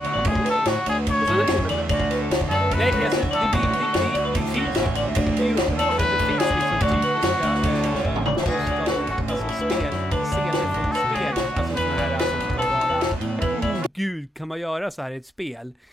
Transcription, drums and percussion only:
0.04 ride
0.25 kick, ride
0.35 kick
0.46 snare, ride
0.65 snare, ride
0.86 ride
1.07 kick, ride
1.27 ride
1.47 snare, ride
1.58 kick
1.69 ride
1.89 kick, ride
2.00 kick
2.11 snare, ride
2.31 snare, ride
2.41 kick
2.51 ride
2.71 kick, ride
2.92 kick, ride
3.11 snare, ride
3.23 kick
3.33 ride
3.53 kick, ride
3.63 kick
3.73 ride
3.94 snare, ride
4.15 ride
4.35 kick, ride
4.46 snare
4.54 ride
4.75 snare, ride
4.86 kick
4.95 ride
5.15 kick, ride
5.27 kick
5.37 ride
5.57 snare, ride
5.68 kick
5.79 ride
5.90 snare
5.99 kick, ride
6.19 kick, ride
6.40 snare, ride
6.50 kick
6.60 ride
6.80 kick, ride
6.92 kick
7.02 ride
7.22 snare, ride
7.43 ride
7.54 snare
7.63 kick, ride
7.74 snare
7.83 ride
7.95 snare
8.05 kick
8.16 mid tom
8.26 mid tom
8.37 snare
8.46 kick, crash
8.67 kick, ride
8.86 snare, ride
9.07 ride
9.18 kick
9.28 ride
9.49 ride
9.70 snare, ride
9.80 kick
9.91 snare, ride
10.11 kick, ride
10.32 kick, ride
10.52 snare, ride
10.74 ride
10.84 kick
10.95 ride
11.15 ride
11.36 snare, ride
11.56 kick, ride
11.68 snare
11.77 ride
11.98 kick, ride
12.19 snare, ride
12.40 ride
12.50 kick
12.62 ride
12.81 ride
13.01 snare, ride
13.11 kick
13.21 ride
13.41 kick, ride
13.62 kick, ride
13.74 snare

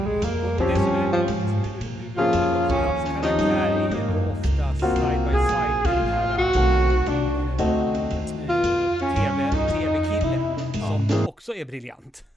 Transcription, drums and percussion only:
0.22 hi-hat pedal, ride
0.58 kick, ride
0.75 ride
1.28 hi-hat pedal, ride
1.64 ride
1.81 ride
2.33 hi-hat pedal, ride
2.70 kick, ride
3.04 snare
3.22 snare
3.39 hi-hat pedal, ride
3.91 ride
4.43 hi-hat pedal, ride
4.79 ride
4.96 ride
5.33 kick
5.49 hi-hat pedal, ride
5.85 kick, ride
6.37 kick
6.53 hi-hat pedal, ride
6.90 ride
7.06 ride
7.58 hi-hat pedal, ride
7.95 ride
8.10 ride
8.64 hi-hat pedal, ride
8.99 ride
9.16 ride
9.52 kick, ride
9.68 hi-hat pedal
10.04 ride
10.21 ride
10.57 snare
10.74 hi-hat pedal, ride
11.09 snare, ride

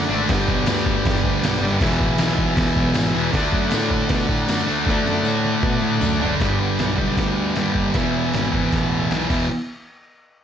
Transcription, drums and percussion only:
0.29 kick, snare, crash
0.48 kick
0.66 snare, tambourine, crash
0.86 kick
1.05 kick, snare, crash
1.24 kick
1.43 snare, tambourine, crash
1.81 kick, snare, crash
2.00 kick
2.18 snare, tambourine, crash
2.38 kick
2.57 kick, snare, crash
2.76 kick
2.94 snare, tambourine, crash
3.33 kick, snare, crash
3.53 kick
3.71 snare, tambourine, crash
3.90 kick
4.09 kick, snare, crash
4.29 kick
4.48 snare, tambourine, crash
4.87 kick, snare
5.08 snare
5.25 tambourine
5.45 high tom
5.63 kick, mid tom
6.01 floor tom, tambourine
6.21 floor tom
6.40 kick, snare, open hi-hat
6.79 snare, open hi-hat
6.98 kick
7.17 kick, snare, open hi-hat
7.56 snare, open hi-hat
7.75 kick
7.94 kick, snare, open hi-hat
8.34 snare, open hi-hat
8.53 kick
8.72 kick, snare, open hi-hat
9.11 snare, open hi-hat
9.30 kick, crash

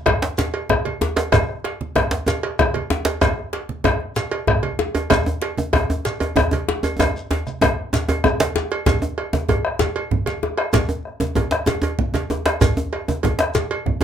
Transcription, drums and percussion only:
0.06 bombo rim, bombo low, cowbell, djembe tone, low conga, djembe bass
0.22 djembe slap, high conga
0.38 cowbell, djembe slap, high conga, djembe tone, shekere
0.54 bombo rim, cowbell
0.69 bombo rim, bombo low, high conga, low conga, djembe bass
0.85 bombo rim, cowbell, high conga
1.01 djembe slap, djembe tone
1.16 cowbell, djembe slap, high conga, shekere
1.32 bombo rim, bombo low, cowbell, djembe tone, low conga, djembe bass, shekere
1.49 bombo rim
1.64 cowbell, djembe slap
1.81 high conga
1.95 bombo rim, bombo low, cowbell, djembe tone, low conga
2.11 djembe slap
2.27 cowbell, djembe slap, djembe tone, high conga, shekere
2.43 bombo rim, cowbell, high conga
2.59 bombo rim, bombo low, high conga, djembe bass, low conga, shekere
2.74 cowbell, high conga
2.90 djembe slap, djembe tone
3.05 cowbell, djembe slap, shekere
3.21 bombo rim, bombo low, cowbell, djembe tone, djembe bass, low conga, shekere
3.38 bombo rim
3.53 cowbell, djembe slap
3.69 high conga
3.84 bombo rim, bombo low, cowbell, djembe tone, djembe bass, low conga
4.00 djembe slap
4.16 cowbell, djembe slap, high conga, shekere
4.31 bombo rim, cowbell, high conga
4.47 bombo rim, bombo low, high conga, djembe bass, low conga
4.63 cowbell, high conga
4.79 djembe slap, djembe tone
4.95 cowbell, djembe tone, shekere
5.10 bombo rim, bombo low, cowbell, low conga, djembe bass, shekere
5.26 bombo rim, djembe tone
5.42 cowbell, djembe slap
5.58 high conga, djembe tone
5.73 bombo rim, bombo low, cowbell, djembe tone, djembe bass, low conga
5.89 djembe slap, djembe tone
6.05 cowbell, djembe slap, high conga, shekere
6.20 bombo rim, cowbell, high conga, djembe tone
6.36 bombo rim, bombo low, high conga, djembe bass, low conga, shekere
6.51 cowbell, djembe tone, high conga
6.69 djembe slap, djembe tone
6.83 cowbell, djembe tone, shekere
6.99 bombo rim, bombo low, cowbell, djembe slap, djembe tone, djembe bass, low conga, shekere
7.16 djembe slap, shekere
7.31 cowbell, djembe slap, djembe tone
7.47 bombo rim, high conga, shekere
7.61 bombo rim, bombo low, cowbell, djembe slap, djembe tone, high conga, djembe bass, low conga
7.93 bombo rim, cowbell, djembe slap, djembe tone, high conga, shekere
8.08 bombo rim, cowbell, djembe tone
8.24 bombo rim, bombo low, high conga, low conga, djembe bass, shekere
8.40 cowbell, djembe slap, high conga, shekere
8.55 bombo rim, djembe slap, high conga, djembe tone, shekere
8.71 cowbell, djembe slap
8.86 bombo low, cowbell, djembe slap, djembe tone, low conga, djembe bass, shekere
9.02 djembe tone
9.18 bombo rim, cowbell
9.33 bombo rim, djembe slap, djembe tone, high conga
9.49 bombo low, cowbell, djembe tone, low conga
9.65 bombo rim
9.79 cowbell, djembe slap, djembe bass, shekere
9.96 cowbell
10.11 bombo low, low conga
10.26 cowbell, djembe slap, high conga, shekere
10.42 bombo rim, djembe slap, high conga, djembe tone
10.57 bombo rim, cowbell
10.73 bombo low, cowbell, djembe slap, djembe tone, djembe bass, low conga, shekere
10.89 djembe tone
11.05 bombo rim
11.20 bombo rim, djembe slap, djembe tone, high conga
11.35 bombo low, cowbell, djembe tone, low conga
11.51 bombo rim, djembe slap
11.66 cowbell, djembe slap, djembe tone, djembe bass, shekere
11.82 cowbell, djembe tone
11.99 bombo low, low conga
12.14 cowbell, djembe slap, djembe tone, high conga, shekere
12.30 bombo rim, djembe slap, djembe tone, high conga
12.46 bombo rim, cowbell, djembe slap
12.61 bombo low, cowbell, djembe slap, djembe tone, low conga, djembe bass, shekere
12.77 djembe tone
12.93 bombo rim, cowbell
13.08 bombo rim, djembe slap, djembe tone, high conga
13.23 bombo low, cowbell, djembe tone, low conga
13.39 bombo rim, djembe slap
13.55 cowbell, djembe slap, djembe bass, shekere
13.71 cowbell
13.86 bombo low, low conga

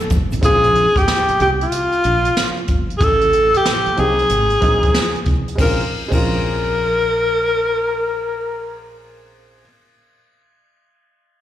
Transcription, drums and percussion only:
0.10 kick, closed hi-hat, low conga, shaker
0.31 closed hi-hat, shaker
0.43 kick, closed hi-hat
0.63 closed hi-hat
0.75 closed hi-hat
0.96 kick, closed hi-hat
1.08 snare
1.28 closed hi-hat
1.40 closed hi-hat
1.61 closed hi-hat
1.72 closed hi-hat
1.92 closed hi-hat
2.04 closed hi-hat
2.25 closed hi-hat
2.37 snare
2.57 closed hi-hat
2.68 kick, closed hi-hat
2.90 closed hi-hat
3.01 kick, closed hi-hat
3.21 closed hi-hat
3.33 closed hi-hat
3.54 closed hi-hat
3.65 snare
3.86 closed hi-hat
3.97 closed hi-hat
4.19 closed hi-hat
4.29 closed hi-hat
4.50 closed hi-hat
4.62 kick, closed hi-hat
4.83 kick, closed hi-hat
4.94 snare
5.14 closed hi-hat
5.25 kick, closed hi-hat
5.48 closed hi-hat
5.58 kick, ride
6.12 kick, ride

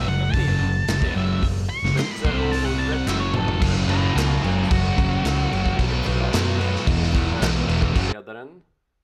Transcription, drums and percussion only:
0.34 kick, open hi-hat
0.88 snare, clap, open hi-hat
1.02 kick
1.43 kick, open hi-hat
1.85 snare
1.98 snare, clap, open hi-hat
2.25 kick
2.53 open hi-hat
3.08 snare, clap
3.34 mid tom
3.48 floor tom
3.62 kick, crash
3.89 crash
4.18 snare, clap, crash
4.44 crash
4.71 kick, crash
4.98 kick, crash
5.25 snare, clap, crash
5.53 crash
5.66 kick
5.79 kick, crash
6.06 crash
6.33 snare, clap, crash
6.61 crash
6.75 snare
6.87 kick, crash
7.03 snare
7.15 kick, crash
7.42 snare, clap, crash
7.69 crash
7.82 kick
7.96 kick, crash

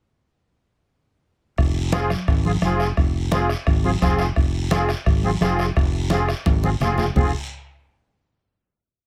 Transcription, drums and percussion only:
1.58 bombo low, bombo rim, high conga, long guiro
1.92 bombo rim, high conga, short guiro
2.10 bombo rim, high conga, short guiro
2.28 bombo low, bombo rim, high conga, long guiro
2.45 high conga
2.62 bombo rim, high conga, short guiro
2.80 bombo rim, short guiro
2.97 bombo low, bombo rim, high conga, long guiro
3.32 bombo rim, high conga, short guiro
3.49 bombo rim, short guiro
3.67 bombo low, bombo rim, high conga, long guiro
3.85 high conga
4.02 bombo low, bombo rim, high conga, short guiro
4.19 bombo rim, short guiro
4.36 bombo low, bombo rim, high conga, long guiro
4.71 bombo rim, high conga, short guiro
4.89 bombo rim, short guiro
5.06 bombo low, bombo rim, high conga, long guiro
5.24 high conga
5.41 bombo rim, high conga, short guiro
5.59 bombo rim, short guiro
5.76 bombo low, bombo rim, high conga, long guiro
6.10 bombo rim, high conga, short guiro
6.29 bombo rim, short guiro
6.46 bombo low, bombo rim, high conga, long guiro
6.64 high conga
6.81 bombo rim, low conga, short guiro
6.98 bombo rim, low conga, short guiro
7.16 bombo low, low conga, long guiro

